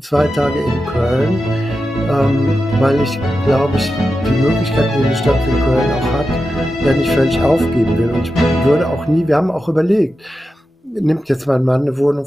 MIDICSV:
0, 0, Header, 1, 8, 480
1, 0, Start_track
1, 0, Key_signature, 4, "major"
1, 0, Tempo, 509771
1, 149, Time_signature, 4, 2, 24, 8
1, 4948, Tempo, 517241
1, 11195, End_track
2, 0, Start_track
2, 0, Title_t, "Violin section"
2, 0, Program_c, 0, 48
2, 149, Note_on_c, 0, 83, 58
2, 599, Note_off_c, 0, 83, 0
2, 634, Note_on_c, 0, 81, 54
2, 698, Note_off_c, 0, 81, 0
2, 795, Note_on_c, 0, 80, 44
2, 860, Note_off_c, 0, 80, 0
2, 958, Note_on_c, 0, 78, 48
2, 1116, Note_off_c, 0, 78, 0
2, 1120, Note_on_c, 0, 76, 53
2, 1591, Note_off_c, 0, 76, 0
2, 1597, Note_on_c, 0, 73, 53
2, 2067, Note_off_c, 0, 73, 0
2, 2069, Note_on_c, 0, 76, 57
2, 2542, Note_off_c, 0, 76, 0
2, 2555, Note_on_c, 0, 71, 55
2, 3034, Note_on_c, 0, 73, 68
2, 3035, Note_off_c, 0, 71, 0
2, 3504, Note_off_c, 0, 73, 0
2, 3514, Note_on_c, 0, 75, 69
2, 3865, Note_off_c, 0, 75, 0
2, 3867, Note_on_c, 0, 73, 59
2, 3916, Note_off_c, 0, 73, 0
2, 3976, Note_on_c, 0, 76, 77
2, 4451, Note_off_c, 0, 76, 0
2, 4455, Note_on_c, 0, 81, 74
2, 4613, Note_on_c, 0, 80, 67
2, 4618, Note_off_c, 0, 81, 0
2, 4771, Note_on_c, 0, 78, 70
2, 4777, Note_off_c, 0, 80, 0
2, 4934, Note_on_c, 0, 76, 77
2, 4936, Note_off_c, 0, 78, 0
2, 5414, Note_on_c, 0, 80, 78
2, 5419, Note_off_c, 0, 76, 0
2, 5577, Note_off_c, 0, 80, 0
2, 5580, Note_on_c, 0, 78, 64
2, 5744, Note_off_c, 0, 78, 0
2, 5747, Note_on_c, 0, 75, 62
2, 5907, Note_on_c, 0, 76, 76
2, 5908, Note_off_c, 0, 75, 0
2, 7607, Note_off_c, 0, 76, 0
2, 7851, Note_on_c, 0, 76, 87
2, 8117, Note_off_c, 0, 76, 0
2, 11195, End_track
3, 0, Start_track
3, 0, Title_t, "Violin section"
3, 0, Program_c, 1, 48
3, 148, Note_on_c, 1, 71, 38
3, 148, Note_on_c, 1, 76, 39
3, 223, Note_off_c, 1, 71, 0
3, 223, Note_off_c, 1, 76, 0
3, 390, Note_on_c, 1, 76, 34
3, 392, Note_on_c, 1, 71, 37
3, 465, Note_off_c, 1, 76, 0
3, 467, Note_off_c, 1, 71, 0
3, 635, Note_on_c, 1, 71, 39
3, 636, Note_on_c, 1, 76, 38
3, 710, Note_off_c, 1, 71, 0
3, 711, Note_off_c, 1, 76, 0
3, 882, Note_on_c, 1, 76, 37
3, 883, Note_on_c, 1, 71, 38
3, 957, Note_off_c, 1, 76, 0
3, 958, Note_off_c, 1, 71, 0
3, 1127, Note_on_c, 1, 73, 44
3, 1131, Note_on_c, 1, 76, 43
3, 1203, Note_off_c, 1, 73, 0
3, 1207, Note_off_c, 1, 76, 0
3, 1363, Note_on_c, 1, 73, 39
3, 1363, Note_on_c, 1, 76, 37
3, 1438, Note_off_c, 1, 73, 0
3, 1439, Note_off_c, 1, 76, 0
3, 1603, Note_on_c, 1, 73, 40
3, 1605, Note_on_c, 1, 76, 38
3, 1678, Note_off_c, 1, 73, 0
3, 1681, Note_off_c, 1, 76, 0
3, 1839, Note_on_c, 1, 76, 40
3, 1841, Note_on_c, 1, 73, 38
3, 1915, Note_off_c, 1, 76, 0
3, 1916, Note_off_c, 1, 73, 0
3, 2086, Note_on_c, 1, 71, 44
3, 2089, Note_on_c, 1, 76, 44
3, 2161, Note_off_c, 1, 71, 0
3, 2164, Note_off_c, 1, 76, 0
3, 2329, Note_on_c, 1, 71, 40
3, 2330, Note_on_c, 1, 76, 40
3, 2404, Note_off_c, 1, 71, 0
3, 2405, Note_off_c, 1, 76, 0
3, 2560, Note_on_c, 1, 71, 45
3, 2561, Note_on_c, 1, 76, 46
3, 2636, Note_off_c, 1, 71, 0
3, 2636, Note_off_c, 1, 76, 0
3, 2801, Note_on_c, 1, 76, 46
3, 2804, Note_on_c, 1, 71, 44
3, 2876, Note_off_c, 1, 76, 0
3, 2880, Note_off_c, 1, 71, 0
3, 3038, Note_on_c, 1, 73, 48
3, 3039, Note_on_c, 1, 78, 50
3, 3113, Note_off_c, 1, 73, 0
3, 3114, Note_off_c, 1, 78, 0
3, 3274, Note_on_c, 1, 78, 50
3, 3277, Note_on_c, 1, 73, 47
3, 3349, Note_off_c, 1, 78, 0
3, 3352, Note_off_c, 1, 73, 0
3, 3517, Note_on_c, 1, 73, 49
3, 3517, Note_on_c, 1, 78, 54
3, 3592, Note_off_c, 1, 73, 0
3, 3592, Note_off_c, 1, 78, 0
3, 3750, Note_on_c, 1, 73, 50
3, 3756, Note_on_c, 1, 78, 49
3, 3825, Note_off_c, 1, 73, 0
3, 3831, Note_off_c, 1, 78, 0
3, 3999, Note_on_c, 1, 73, 61
3, 4003, Note_on_c, 1, 76, 57
3, 4075, Note_off_c, 1, 73, 0
3, 4078, Note_off_c, 1, 76, 0
3, 4237, Note_on_c, 1, 73, 53
3, 4237, Note_on_c, 1, 76, 52
3, 4312, Note_off_c, 1, 73, 0
3, 4313, Note_off_c, 1, 76, 0
3, 4483, Note_on_c, 1, 73, 56
3, 4483, Note_on_c, 1, 76, 59
3, 4558, Note_off_c, 1, 73, 0
3, 4558, Note_off_c, 1, 76, 0
3, 4730, Note_on_c, 1, 73, 53
3, 4731, Note_on_c, 1, 76, 55
3, 4805, Note_off_c, 1, 73, 0
3, 4806, Note_off_c, 1, 76, 0
3, 4963, Note_on_c, 1, 71, 64
3, 4965, Note_on_c, 1, 76, 58
3, 5037, Note_off_c, 1, 71, 0
3, 5039, Note_off_c, 1, 76, 0
3, 5202, Note_on_c, 1, 76, 54
3, 5203, Note_on_c, 1, 71, 54
3, 5277, Note_off_c, 1, 71, 0
3, 5277, Note_off_c, 1, 76, 0
3, 5445, Note_on_c, 1, 75, 51
3, 5448, Note_on_c, 1, 71, 53
3, 5519, Note_off_c, 1, 75, 0
3, 5522, Note_off_c, 1, 71, 0
3, 5673, Note_on_c, 1, 75, 49
3, 5679, Note_on_c, 1, 71, 47
3, 5748, Note_off_c, 1, 75, 0
3, 5753, Note_off_c, 1, 71, 0
3, 5925, Note_on_c, 1, 71, 50
3, 5927, Note_on_c, 1, 76, 54
3, 5999, Note_off_c, 1, 71, 0
3, 6001, Note_off_c, 1, 76, 0
3, 6170, Note_on_c, 1, 71, 47
3, 6172, Note_on_c, 1, 76, 46
3, 6244, Note_off_c, 1, 71, 0
3, 6246, Note_off_c, 1, 76, 0
3, 6414, Note_on_c, 1, 71, 48
3, 6415, Note_on_c, 1, 76, 51
3, 6488, Note_off_c, 1, 71, 0
3, 6489, Note_off_c, 1, 76, 0
3, 6651, Note_on_c, 1, 76, 46
3, 6652, Note_on_c, 1, 71, 49
3, 6725, Note_off_c, 1, 76, 0
3, 6726, Note_off_c, 1, 71, 0
3, 6897, Note_on_c, 1, 71, 51
3, 6904, Note_on_c, 1, 76, 55
3, 6971, Note_off_c, 1, 71, 0
3, 6978, Note_off_c, 1, 76, 0
3, 7131, Note_on_c, 1, 76, 47
3, 7137, Note_on_c, 1, 71, 46
3, 7206, Note_off_c, 1, 76, 0
3, 7211, Note_off_c, 1, 71, 0
3, 7374, Note_on_c, 1, 71, 48
3, 7374, Note_on_c, 1, 76, 48
3, 7448, Note_off_c, 1, 71, 0
3, 7448, Note_off_c, 1, 76, 0
3, 7629, Note_on_c, 1, 71, 46
3, 7629, Note_on_c, 1, 76, 45
3, 7703, Note_off_c, 1, 71, 0
3, 7704, Note_off_c, 1, 76, 0
3, 7860, Note_on_c, 1, 71, 74
3, 7867, Note_on_c, 1, 76, 71
3, 8122, Note_off_c, 1, 71, 0
3, 8125, Note_off_c, 1, 76, 0
3, 11195, End_track
4, 0, Start_track
4, 0, Title_t, "French horn section"
4, 0, Program_c, 2, 60
4, 161, Note_on_c, 2, 71, 62
4, 606, Note_off_c, 2, 71, 0
4, 631, Note_on_c, 2, 69, 60
4, 794, Note_off_c, 2, 69, 0
4, 802, Note_on_c, 2, 68, 55
4, 953, Note_on_c, 2, 66, 60
4, 960, Note_off_c, 2, 68, 0
4, 1100, Note_on_c, 2, 64, 57
4, 1113, Note_off_c, 2, 66, 0
4, 1581, Note_off_c, 2, 64, 0
4, 1602, Note_on_c, 2, 61, 54
4, 2075, Note_on_c, 2, 64, 72
4, 2080, Note_off_c, 2, 61, 0
4, 2546, Note_off_c, 2, 64, 0
4, 2560, Note_on_c, 2, 59, 68
4, 3038, Note_off_c, 2, 59, 0
4, 3038, Note_on_c, 2, 61, 66
4, 3506, Note_off_c, 2, 61, 0
4, 3526, Note_on_c, 2, 63, 73
4, 3871, Note_off_c, 2, 63, 0
4, 3882, Note_on_c, 2, 61, 73
4, 3974, Note_on_c, 2, 64, 90
4, 3996, Note_off_c, 2, 61, 0
4, 4453, Note_on_c, 2, 69, 88
4, 4460, Note_off_c, 2, 64, 0
4, 4528, Note_off_c, 2, 69, 0
4, 4622, Note_on_c, 2, 68, 83
4, 4781, Note_off_c, 2, 68, 0
4, 4784, Note_on_c, 2, 66, 90
4, 4928, Note_on_c, 2, 64, 84
4, 4946, Note_off_c, 2, 66, 0
4, 5398, Note_on_c, 2, 68, 89
4, 5406, Note_off_c, 2, 64, 0
4, 5572, Note_off_c, 2, 68, 0
4, 5576, Note_on_c, 2, 66, 74
4, 5742, Note_off_c, 2, 66, 0
4, 5747, Note_on_c, 2, 63, 69
4, 5820, Note_off_c, 2, 63, 0
4, 5885, Note_on_c, 2, 64, 80
4, 7562, Note_off_c, 2, 64, 0
4, 7833, Note_on_c, 2, 64, 91
4, 8038, Note_off_c, 2, 64, 0
4, 11195, End_track
5, 0, Start_track
5, 0, Title_t, "Harp"
5, 0, Program_c, 3, 46
5, 139, Note_on_c, 3, 40, 45
5, 393, Note_on_c, 3, 59, 32
5, 631, Note_on_c, 3, 68, 34
5, 878, Note_on_c, 3, 64, 35
5, 1118, Note_on_c, 3, 45, 44
5, 1133, Note_off_c, 3, 40, 0
5, 1136, Note_off_c, 3, 68, 0
5, 1139, Note_off_c, 3, 59, 0
5, 1365, Note_on_c, 3, 61, 35
5, 1597, Note_on_c, 3, 69, 37
5, 1832, Note_off_c, 3, 64, 0
5, 1843, Note_on_c, 3, 64, 35
5, 2074, Note_on_c, 3, 44, 51
5, 2096, Note_off_c, 3, 69, 0
5, 2098, Note_off_c, 3, 45, 0
5, 2101, Note_off_c, 3, 61, 0
5, 2317, Note_on_c, 3, 59, 40
5, 2557, Note_on_c, 3, 71, 41
5, 2783, Note_off_c, 3, 64, 0
5, 2795, Note_on_c, 3, 64, 44
5, 3031, Note_on_c, 3, 42, 57
5, 3053, Note_off_c, 3, 44, 0
5, 3054, Note_off_c, 3, 64, 0
5, 3055, Note_off_c, 3, 59, 0
5, 3055, Note_off_c, 3, 71, 0
5, 3272, Note_on_c, 3, 61, 47
5, 3504, Note_on_c, 3, 69, 45
5, 3751, Note_on_c, 3, 66, 47
5, 3989, Note_on_c, 3, 45, 68
5, 4008, Note_off_c, 3, 42, 0
5, 4009, Note_off_c, 3, 66, 0
5, 4213, Note_off_c, 3, 61, 0
5, 4224, Note_on_c, 3, 61, 47
5, 4447, Note_off_c, 3, 69, 0
5, 4458, Note_on_c, 3, 69, 50
5, 4701, Note_on_c, 3, 64, 52
5, 4941, Note_on_c, 3, 47, 63
5, 4961, Note_off_c, 3, 69, 0
5, 4964, Note_off_c, 3, 61, 0
5, 4966, Note_off_c, 3, 45, 0
5, 5170, Note_off_c, 3, 64, 0
5, 5181, Note_on_c, 3, 64, 48
5, 5187, Note_on_c, 3, 68, 54
5, 5411, Note_off_c, 3, 47, 0
5, 5422, Note_on_c, 3, 47, 56
5, 5442, Note_off_c, 3, 64, 0
5, 5445, Note_off_c, 3, 68, 0
5, 5660, Note_on_c, 3, 63, 41
5, 5669, Note_on_c, 3, 66, 47
5, 5903, Note_on_c, 3, 52, 55
5, 5926, Note_off_c, 3, 47, 0
5, 5926, Note_off_c, 3, 63, 0
5, 5927, Note_off_c, 3, 66, 0
5, 6145, Note_on_c, 3, 64, 44
5, 6381, Note_on_c, 3, 71, 44
5, 6632, Note_on_c, 3, 68, 47
5, 6873, Note_on_c, 3, 59, 49
5, 7106, Note_off_c, 3, 64, 0
5, 7118, Note_on_c, 3, 64, 47
5, 7352, Note_off_c, 3, 71, 0
5, 7363, Note_on_c, 3, 71, 47
5, 7600, Note_off_c, 3, 68, 0
5, 7611, Note_on_c, 3, 68, 43
5, 7806, Note_off_c, 3, 52, 0
5, 7810, Note_on_c, 3, 52, 73
5, 7825, Note_off_c, 3, 59, 0
5, 7828, Note_on_c, 3, 59, 72
5, 7835, Note_off_c, 3, 64, 0
5, 7835, Note_off_c, 3, 68, 0
5, 7847, Note_on_c, 3, 64, 72
5, 7865, Note_on_c, 3, 68, 67
5, 7887, Note_on_c, 3, 76, 69
5, 8114, Note_off_c, 3, 64, 0
5, 8114, Note_off_c, 3, 68, 0
5, 8115, Note_off_c, 3, 52, 0
5, 8115, Note_off_c, 3, 59, 0
5, 8116, Note_off_c, 3, 76, 0
5, 9775, Note_off_c, 3, 71, 0
5, 11195, End_track
6, 0, Start_track
6, 0, Title_t, "Viola section"
6, 0, Program_c, 4, 48
6, 148, Note_on_c, 4, 56, 41
6, 151, Note_on_c, 4, 64, 42
6, 223, Note_off_c, 4, 56, 0
6, 226, Note_off_c, 4, 64, 0
6, 388, Note_on_c, 4, 56, 36
6, 392, Note_on_c, 4, 64, 36
6, 464, Note_off_c, 4, 56, 0
6, 468, Note_off_c, 4, 64, 0
6, 627, Note_on_c, 4, 64, 37
6, 634, Note_on_c, 4, 56, 36
6, 702, Note_off_c, 4, 64, 0
6, 709, Note_off_c, 4, 56, 0
6, 872, Note_on_c, 4, 64, 39
6, 877, Note_on_c, 4, 56, 40
6, 947, Note_off_c, 4, 64, 0
6, 952, Note_off_c, 4, 56, 0
6, 1113, Note_on_c, 4, 57, 40
6, 1114, Note_on_c, 4, 64, 40
6, 1189, Note_off_c, 4, 57, 0
6, 1189, Note_off_c, 4, 64, 0
6, 1360, Note_on_c, 4, 57, 37
6, 1360, Note_on_c, 4, 64, 38
6, 1435, Note_off_c, 4, 64, 0
6, 1436, Note_off_c, 4, 57, 0
6, 1604, Note_on_c, 4, 64, 40
6, 1605, Note_on_c, 4, 57, 37
6, 1679, Note_off_c, 4, 64, 0
6, 1680, Note_off_c, 4, 57, 0
6, 1831, Note_on_c, 4, 64, 40
6, 1836, Note_on_c, 4, 57, 40
6, 1906, Note_off_c, 4, 64, 0
6, 1912, Note_off_c, 4, 57, 0
6, 2079, Note_on_c, 4, 59, 44
6, 2080, Note_on_c, 4, 64, 47
6, 2154, Note_off_c, 4, 59, 0
6, 2156, Note_off_c, 4, 64, 0
6, 2318, Note_on_c, 4, 59, 42
6, 2322, Note_on_c, 4, 64, 44
6, 2393, Note_off_c, 4, 59, 0
6, 2397, Note_off_c, 4, 64, 0
6, 2560, Note_on_c, 4, 59, 47
6, 2561, Note_on_c, 4, 64, 45
6, 2636, Note_off_c, 4, 59, 0
6, 2636, Note_off_c, 4, 64, 0
6, 2790, Note_on_c, 4, 59, 49
6, 2797, Note_on_c, 4, 64, 48
6, 2866, Note_off_c, 4, 59, 0
6, 2872, Note_off_c, 4, 64, 0
6, 3030, Note_on_c, 4, 57, 49
6, 3033, Note_on_c, 4, 69, 49
6, 3106, Note_off_c, 4, 57, 0
6, 3108, Note_off_c, 4, 69, 0
6, 3268, Note_on_c, 4, 57, 45
6, 3272, Note_on_c, 4, 69, 46
6, 3343, Note_off_c, 4, 57, 0
6, 3348, Note_off_c, 4, 69, 0
6, 3511, Note_on_c, 4, 69, 50
6, 3512, Note_on_c, 4, 57, 51
6, 3586, Note_off_c, 4, 69, 0
6, 3588, Note_off_c, 4, 57, 0
6, 3744, Note_on_c, 4, 69, 53
6, 3746, Note_on_c, 4, 57, 52
6, 3819, Note_off_c, 4, 69, 0
6, 3821, Note_off_c, 4, 57, 0
6, 3984, Note_on_c, 4, 57, 60
6, 3986, Note_on_c, 4, 69, 60
6, 4059, Note_off_c, 4, 57, 0
6, 4061, Note_off_c, 4, 69, 0
6, 4213, Note_on_c, 4, 57, 54
6, 4220, Note_on_c, 4, 69, 55
6, 4288, Note_off_c, 4, 57, 0
6, 4295, Note_off_c, 4, 69, 0
6, 4469, Note_on_c, 4, 69, 57
6, 4473, Note_on_c, 4, 57, 58
6, 4544, Note_off_c, 4, 69, 0
6, 4548, Note_off_c, 4, 57, 0
6, 4705, Note_on_c, 4, 57, 57
6, 4708, Note_on_c, 4, 69, 56
6, 4780, Note_off_c, 4, 57, 0
6, 4783, Note_off_c, 4, 69, 0
6, 4954, Note_on_c, 4, 68, 62
6, 4956, Note_on_c, 4, 59, 62
6, 5028, Note_off_c, 4, 68, 0
6, 5030, Note_off_c, 4, 59, 0
6, 5185, Note_on_c, 4, 59, 54
6, 5185, Note_on_c, 4, 68, 53
6, 5259, Note_off_c, 4, 59, 0
6, 5260, Note_off_c, 4, 68, 0
6, 5422, Note_on_c, 4, 66, 53
6, 5425, Note_on_c, 4, 59, 50
6, 5496, Note_off_c, 4, 66, 0
6, 5499, Note_off_c, 4, 59, 0
6, 5656, Note_on_c, 4, 59, 54
6, 5664, Note_on_c, 4, 66, 53
6, 5730, Note_off_c, 4, 59, 0
6, 5738, Note_off_c, 4, 66, 0
6, 5905, Note_on_c, 4, 59, 57
6, 5906, Note_on_c, 4, 68, 55
6, 5980, Note_off_c, 4, 59, 0
6, 5980, Note_off_c, 4, 68, 0
6, 6150, Note_on_c, 4, 59, 48
6, 6150, Note_on_c, 4, 68, 48
6, 6224, Note_off_c, 4, 59, 0
6, 6225, Note_off_c, 4, 68, 0
6, 6394, Note_on_c, 4, 68, 49
6, 6399, Note_on_c, 4, 59, 49
6, 6468, Note_off_c, 4, 68, 0
6, 6473, Note_off_c, 4, 59, 0
6, 6635, Note_on_c, 4, 59, 52
6, 6638, Note_on_c, 4, 68, 51
6, 6710, Note_off_c, 4, 59, 0
6, 6712, Note_off_c, 4, 68, 0
6, 6881, Note_on_c, 4, 59, 51
6, 6886, Note_on_c, 4, 68, 52
6, 6955, Note_off_c, 4, 59, 0
6, 6960, Note_off_c, 4, 68, 0
6, 7114, Note_on_c, 4, 59, 47
6, 7120, Note_on_c, 4, 68, 47
6, 7188, Note_off_c, 4, 59, 0
6, 7194, Note_off_c, 4, 68, 0
6, 7362, Note_on_c, 4, 59, 47
6, 7362, Note_on_c, 4, 68, 51
6, 7436, Note_off_c, 4, 68, 0
6, 7437, Note_off_c, 4, 59, 0
6, 7596, Note_on_c, 4, 68, 50
6, 7599, Note_on_c, 4, 59, 48
6, 7671, Note_off_c, 4, 68, 0
6, 7673, Note_off_c, 4, 59, 0
6, 7839, Note_on_c, 4, 59, 74
6, 7843, Note_on_c, 4, 68, 74
6, 8111, Note_off_c, 4, 59, 0
6, 8112, Note_off_c, 4, 68, 0
6, 11195, End_track
7, 0, Start_track
7, 0, Title_t, "Cello section"
7, 0, Program_c, 5, 48
7, 150, Note_on_c, 5, 40, 43
7, 226, Note_off_c, 5, 40, 0
7, 392, Note_on_c, 5, 40, 39
7, 467, Note_off_c, 5, 40, 0
7, 633, Note_on_c, 5, 40, 43
7, 709, Note_off_c, 5, 40, 0
7, 887, Note_on_c, 5, 40, 41
7, 962, Note_off_c, 5, 40, 0
7, 1124, Note_on_c, 5, 45, 45
7, 1199, Note_off_c, 5, 45, 0
7, 1360, Note_on_c, 5, 45, 42
7, 1435, Note_off_c, 5, 45, 0
7, 1598, Note_on_c, 5, 45, 46
7, 1674, Note_off_c, 5, 45, 0
7, 1842, Note_on_c, 5, 45, 44
7, 1917, Note_off_c, 5, 45, 0
7, 2078, Note_on_c, 5, 44, 48
7, 2153, Note_off_c, 5, 44, 0
7, 2313, Note_on_c, 5, 44, 45
7, 2388, Note_off_c, 5, 44, 0
7, 2554, Note_on_c, 5, 44, 48
7, 2629, Note_off_c, 5, 44, 0
7, 2797, Note_on_c, 5, 44, 48
7, 2872, Note_off_c, 5, 44, 0
7, 3026, Note_on_c, 5, 42, 57
7, 3101, Note_off_c, 5, 42, 0
7, 3266, Note_on_c, 5, 42, 53
7, 3341, Note_off_c, 5, 42, 0
7, 3508, Note_on_c, 5, 42, 58
7, 3584, Note_off_c, 5, 42, 0
7, 3737, Note_on_c, 5, 42, 60
7, 3813, Note_off_c, 5, 42, 0
7, 3980, Note_on_c, 5, 45, 65
7, 4055, Note_off_c, 5, 45, 0
7, 4213, Note_on_c, 5, 45, 57
7, 4289, Note_off_c, 5, 45, 0
7, 4452, Note_on_c, 5, 45, 61
7, 4527, Note_off_c, 5, 45, 0
7, 4693, Note_on_c, 5, 45, 59
7, 4768, Note_off_c, 5, 45, 0
7, 4934, Note_on_c, 5, 47, 64
7, 5008, Note_off_c, 5, 47, 0
7, 5171, Note_on_c, 5, 47, 61
7, 5245, Note_off_c, 5, 47, 0
7, 5413, Note_on_c, 5, 47, 66
7, 5487, Note_off_c, 5, 47, 0
7, 5656, Note_on_c, 5, 47, 63
7, 5730, Note_off_c, 5, 47, 0
7, 5898, Note_on_c, 5, 40, 57
7, 5972, Note_off_c, 5, 40, 0
7, 6144, Note_on_c, 5, 40, 52
7, 6218, Note_off_c, 5, 40, 0
7, 6393, Note_on_c, 5, 40, 52
7, 6467, Note_off_c, 5, 40, 0
7, 6636, Note_on_c, 5, 40, 50
7, 6710, Note_off_c, 5, 40, 0
7, 6872, Note_on_c, 5, 40, 59
7, 6946, Note_off_c, 5, 40, 0
7, 7123, Note_on_c, 5, 40, 54
7, 7198, Note_off_c, 5, 40, 0
7, 7374, Note_on_c, 5, 40, 57
7, 7448, Note_off_c, 5, 40, 0
7, 7606, Note_on_c, 5, 40, 57
7, 7681, Note_off_c, 5, 40, 0
7, 7842, Note_on_c, 5, 40, 75
7, 8112, Note_off_c, 5, 40, 0
7, 11195, End_track
8, 0, Start_track
8, 0, Title_t, "Double bass section"
8, 0, Program_c, 6, 48
8, 152, Note_on_c, 6, 28, 44
8, 227, Note_off_c, 6, 28, 0
8, 388, Note_on_c, 6, 28, 38
8, 463, Note_off_c, 6, 28, 0
8, 629, Note_on_c, 6, 28, 43
8, 704, Note_off_c, 6, 28, 0
8, 878, Note_on_c, 6, 28, 42
8, 954, Note_off_c, 6, 28, 0
8, 1110, Note_on_c, 6, 33, 48
8, 1186, Note_off_c, 6, 33, 0
8, 1358, Note_on_c, 6, 33, 43
8, 1434, Note_off_c, 6, 33, 0
8, 1603, Note_on_c, 6, 33, 44
8, 1678, Note_off_c, 6, 33, 0
8, 1843, Note_on_c, 6, 33, 45
8, 1918, Note_off_c, 6, 33, 0
8, 2081, Note_on_c, 6, 32, 53
8, 2156, Note_off_c, 6, 32, 0
8, 2315, Note_on_c, 6, 32, 44
8, 2390, Note_off_c, 6, 32, 0
8, 2554, Note_on_c, 6, 32, 49
8, 2630, Note_off_c, 6, 32, 0
8, 2794, Note_on_c, 6, 32, 49
8, 2870, Note_off_c, 6, 32, 0
8, 3034, Note_on_c, 6, 30, 59
8, 3109, Note_off_c, 6, 30, 0
8, 3271, Note_on_c, 6, 30, 55
8, 3346, Note_off_c, 6, 30, 0
8, 3515, Note_on_c, 6, 30, 59
8, 3590, Note_off_c, 6, 30, 0
8, 3746, Note_on_c, 6, 30, 59
8, 3822, Note_off_c, 6, 30, 0
8, 3985, Note_on_c, 6, 33, 66
8, 4060, Note_off_c, 6, 33, 0
8, 4220, Note_on_c, 6, 33, 60
8, 4296, Note_off_c, 6, 33, 0
8, 4466, Note_on_c, 6, 33, 69
8, 4542, Note_off_c, 6, 33, 0
8, 4707, Note_on_c, 6, 33, 60
8, 4782, Note_off_c, 6, 33, 0
8, 4956, Note_on_c, 6, 35, 67
8, 5030, Note_off_c, 6, 35, 0
8, 5192, Note_on_c, 6, 35, 63
8, 5266, Note_off_c, 6, 35, 0
8, 5430, Note_on_c, 6, 35, 66
8, 5504, Note_off_c, 6, 35, 0
8, 5668, Note_on_c, 6, 35, 56
8, 5742, Note_off_c, 6, 35, 0
8, 5903, Note_on_c, 6, 28, 62
8, 5978, Note_off_c, 6, 28, 0
8, 6151, Note_on_c, 6, 28, 52
8, 6225, Note_off_c, 6, 28, 0
8, 6397, Note_on_c, 6, 28, 59
8, 6472, Note_off_c, 6, 28, 0
8, 6636, Note_on_c, 6, 28, 54
8, 6710, Note_off_c, 6, 28, 0
8, 6881, Note_on_c, 6, 28, 63
8, 6955, Note_off_c, 6, 28, 0
8, 7128, Note_on_c, 6, 28, 53
8, 7202, Note_off_c, 6, 28, 0
8, 7373, Note_on_c, 6, 28, 61
8, 7447, Note_off_c, 6, 28, 0
8, 7612, Note_on_c, 6, 28, 55
8, 7686, Note_off_c, 6, 28, 0
8, 7849, Note_on_c, 6, 28, 82
8, 8115, Note_off_c, 6, 28, 0
8, 11195, End_track
0, 0, End_of_file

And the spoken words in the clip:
zwei Tage in Köln, ähm, weil ich glaube ich die Möglichkeiten, die eine Stadt wie Köln auch hat, ja nicht völlig aufgeben will. Und ich würde auch nie, wir haben auch überlegt, nimmt jetzt mein Mann eine Wohnung